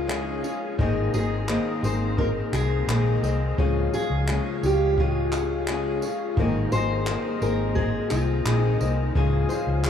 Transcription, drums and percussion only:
0, 0, Header, 1, 2, 480
1, 0, Start_track
1, 0, Key_signature, -4, "major"
1, 0, Tempo, 696864
1, 546, Time_signature, 4, 2, 24, 8
1, 6812, End_track
2, 0, Start_track
2, 0, Title_t, "Drums"
2, 67, Note_on_c, 9, 39, 108
2, 136, Note_off_c, 9, 39, 0
2, 304, Note_on_c, 9, 54, 67
2, 373, Note_off_c, 9, 54, 0
2, 543, Note_on_c, 9, 36, 109
2, 612, Note_off_c, 9, 36, 0
2, 783, Note_on_c, 9, 54, 61
2, 852, Note_off_c, 9, 54, 0
2, 1023, Note_on_c, 9, 39, 94
2, 1092, Note_off_c, 9, 39, 0
2, 1267, Note_on_c, 9, 54, 62
2, 1336, Note_off_c, 9, 54, 0
2, 1503, Note_on_c, 9, 36, 100
2, 1572, Note_off_c, 9, 36, 0
2, 1746, Note_on_c, 9, 39, 90
2, 1747, Note_on_c, 9, 54, 57
2, 1815, Note_off_c, 9, 39, 0
2, 1816, Note_off_c, 9, 54, 0
2, 1992, Note_on_c, 9, 39, 111
2, 2061, Note_off_c, 9, 39, 0
2, 2230, Note_on_c, 9, 54, 71
2, 2299, Note_off_c, 9, 54, 0
2, 2468, Note_on_c, 9, 36, 109
2, 2537, Note_off_c, 9, 36, 0
2, 2711, Note_on_c, 9, 54, 63
2, 2780, Note_off_c, 9, 54, 0
2, 2948, Note_on_c, 9, 39, 105
2, 3016, Note_off_c, 9, 39, 0
2, 3192, Note_on_c, 9, 54, 66
2, 3261, Note_off_c, 9, 54, 0
2, 3429, Note_on_c, 9, 36, 96
2, 3498, Note_off_c, 9, 36, 0
2, 3667, Note_on_c, 9, 39, 84
2, 3668, Note_on_c, 9, 54, 60
2, 3736, Note_off_c, 9, 39, 0
2, 3737, Note_off_c, 9, 54, 0
2, 3908, Note_on_c, 9, 39, 114
2, 3977, Note_off_c, 9, 39, 0
2, 4148, Note_on_c, 9, 54, 70
2, 4217, Note_off_c, 9, 54, 0
2, 4389, Note_on_c, 9, 36, 110
2, 4457, Note_off_c, 9, 36, 0
2, 4628, Note_on_c, 9, 54, 60
2, 4697, Note_off_c, 9, 54, 0
2, 4867, Note_on_c, 9, 39, 94
2, 4936, Note_off_c, 9, 39, 0
2, 5109, Note_on_c, 9, 54, 61
2, 5178, Note_off_c, 9, 54, 0
2, 5346, Note_on_c, 9, 36, 100
2, 5415, Note_off_c, 9, 36, 0
2, 5584, Note_on_c, 9, 39, 89
2, 5585, Note_on_c, 9, 54, 58
2, 5653, Note_off_c, 9, 39, 0
2, 5654, Note_off_c, 9, 54, 0
2, 5828, Note_on_c, 9, 39, 114
2, 5897, Note_off_c, 9, 39, 0
2, 6066, Note_on_c, 9, 54, 64
2, 6135, Note_off_c, 9, 54, 0
2, 6305, Note_on_c, 9, 36, 109
2, 6374, Note_off_c, 9, 36, 0
2, 6544, Note_on_c, 9, 54, 58
2, 6613, Note_off_c, 9, 54, 0
2, 6779, Note_on_c, 9, 39, 100
2, 6812, Note_off_c, 9, 39, 0
2, 6812, End_track
0, 0, End_of_file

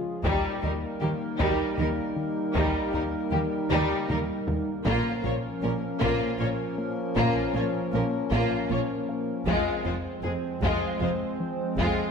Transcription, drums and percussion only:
0, 0, Header, 1, 2, 480
1, 0, Start_track
1, 0, Tempo, 769231
1, 150, Time_signature, 6, 3, 24, 8
1, 7555, End_track
2, 0, Start_track
2, 0, Title_t, "Taiko and cinematic ensemble drums"
2, 149, Note_on_c, 9, 41, 87
2, 212, Note_off_c, 9, 41, 0
2, 870, Note_on_c, 9, 41, 75
2, 933, Note_off_c, 9, 41, 0
2, 1590, Note_on_c, 9, 41, 87
2, 1652, Note_off_c, 9, 41, 0
2, 2309, Note_on_c, 9, 47, 70
2, 2371, Note_off_c, 9, 47, 0
2, 2552, Note_on_c, 9, 47, 74
2, 2614, Note_off_c, 9, 47, 0
2, 2790, Note_on_c, 9, 43, 85
2, 2852, Note_off_c, 9, 43, 0
2, 3030, Note_on_c, 9, 41, 90
2, 3092, Note_off_c, 9, 41, 0
2, 3752, Note_on_c, 9, 41, 79
2, 3814, Note_off_c, 9, 41, 0
2, 4471, Note_on_c, 9, 41, 85
2, 4534, Note_off_c, 9, 41, 0
2, 5190, Note_on_c, 9, 41, 77
2, 5253, Note_off_c, 9, 41, 0
2, 5912, Note_on_c, 9, 41, 89
2, 5975, Note_off_c, 9, 41, 0
2, 6631, Note_on_c, 9, 41, 71
2, 6694, Note_off_c, 9, 41, 0
2, 7352, Note_on_c, 9, 41, 83
2, 7414, Note_off_c, 9, 41, 0
2, 7555, End_track
0, 0, End_of_file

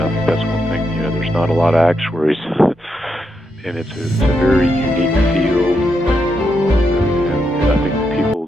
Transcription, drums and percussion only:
0, 0, Header, 1, 2, 480
1, 0, Start_track
1, 0, Key_signature, -1, "minor"
1, 0, Tempo, 617284
1, 1364, Time_signature, 4, 2, 24, 8
1, 6482, End_track
2, 0, Start_track
2, 0, Title_t, "Taiko and cinematic ensemble drums"
2, 166, Note_on_c, 9, 41, 36
2, 244, Note_off_c, 9, 41, 0
2, 3283, Note_on_c, 9, 41, 87
2, 3361, Note_off_c, 9, 41, 0
2, 3521, Note_on_c, 9, 45, 47
2, 3599, Note_off_c, 9, 45, 0
2, 4001, Note_on_c, 9, 41, 74
2, 4079, Note_off_c, 9, 41, 0
2, 4722, Note_on_c, 9, 41, 72
2, 4800, Note_off_c, 9, 41, 0
2, 5203, Note_on_c, 9, 41, 85
2, 5281, Note_off_c, 9, 41, 0
2, 5439, Note_on_c, 9, 45, 43
2, 5517, Note_off_c, 9, 45, 0
2, 5922, Note_on_c, 9, 41, 86
2, 6000, Note_off_c, 9, 41, 0
2, 6482, End_track
0, 0, End_of_file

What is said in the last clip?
I think that's one thing. You know, there's not a lot of actuaries, and it's a it's a very unique field. Um, and, and and I think the people